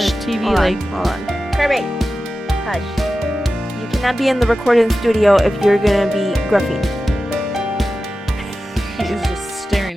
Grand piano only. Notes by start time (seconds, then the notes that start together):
Already playing: G2 D3 A#3 C4 D4 G4 C5 D5 G5
1.28 F4 F5
1.53 G4 G5
1.77 D#3 G3 A#3
2.49 G4 G5
2.98 D#4 D#5
3.22 D4 D5
3.46 A#2 F3 D4
5.38 C3 D#3 A#3
5.61 G4 G5
5.86 D#4 D#5
6.10 D4 D5
6.33 C4 C5
6.58 C3 D#3 A#3 C4 C5
7.07 G2 D3 A#3
7.31 D4 D5
7.55 G4 G5
8.99 F4 F5
9.23 G4 G5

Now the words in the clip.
Shh, TV, hold like, on, hold on. Kirby, hush. You cannot be in the recording studio if you're gonna be gruffing. he is just staring